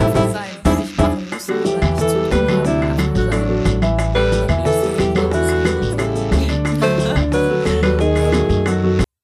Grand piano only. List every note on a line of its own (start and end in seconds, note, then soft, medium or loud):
0.14 0.26 E4 loud
0.14 0.25 G4 loud
0.14 0.25 A4 loud
0.65 0.76 D4 loud
0.65 0.76 E4 loud
0.65 0.76 G#4 loud
0.98 1.09 D4 loud
0.98 1.09 E4 loud
0.98 1.09 G#4 loud
1.48 1.76 G3 medium
1.48 1.76 G4 medium
1.48 1.76 A4 medium
1.82 2.09 E3 medium
1.82 2.09 E4 medium
1.82 2.09 E5 medium
2.15 2.42 G3 medium
2.15 2.43 G4 medium
2.15 2.43 A4 medium
2.49 2.62 F#3 medium
2.49 2.63 F#4 medium
2.49 2.63 A4 medium
2.65 2.93 D3 medium
2.65 2.93 D4 medium
2.65 2.93 D5 medium
2.98 3.26 F#3 medium
2.98 3.26 F#4 medium
2.98 3.26 A4 medium
3.31 3.45 F#3 medium
3.31 3.46 F#4 medium
3.31 3.46 A4 medium
3.48 3.76 F#3 medium
3.48 3.76 F#4 medium
3.48 3.76 A4 medium
3.82 4.09 E3 medium
3.82 4.10 E4 medium
3.82 4.10 E5 medium
4.16 4.43 G3 medium
4.16 4.43 G4 medium
4.16 4.43 A4 medium
4.49 4.76 E3 medium
4.49 4.76 E4 medium
4.49 4.77 E5 medium
4.82 5.10 G3 medium
4.82 5.10 G4 medium
4.82 5.10 A4 medium
5.15 5.29 G3 medium
5.15 5.29 G4 medium
5.15 5.29 B4 medium
5.33 5.60 E3 medium
5.33 5.60 E4 medium
5.33 5.60 E5 medium
5.65 5.93 G3 medium
5.65 5.93 G4 medium
5.65 5.93 B4 medium
5.99 6.13 G3 medium
5.99 6.13 G4 medium
5.99 6.13 A4 medium
6.15 6.43 G3 medium
6.15 6.43 G4 medium
6.15 6.43 A4 medium
6.49 6.76 D3 medium
6.49 6.77 D4 medium
6.49 6.77 D5 medium
6.82 7.10 F#3 medium
6.82 7.10 F#4 medium
6.82 7.10 A4 medium
7.16 7.43 D3 medium
7.16 7.44 D4 medium
7.16 7.44 D5 medium
7.50 7.77 F#3 medium
7.50 7.77 F#4 medium
7.50 7.77 A4 medium
7.83 7.96 F#3 medium
7.83 7.97 F#4 medium
7.83 7.97 A4 medium
8.00 8.27 D#3 medium
8.00 8.27 D#4 medium
8.00 8.27 D#5 medium
8.33 8.60 F#3 medium
8.33 8.61 A3 medium
8.33 8.61 F#4 medium
8.66 8.80 F#3 medium
8.66 8.80 F#4 medium
8.66 8.80 A4 medium
8.83 9.04 F#3 medium
8.83 9.04 F#4 medium
8.83 9.04 A4 medium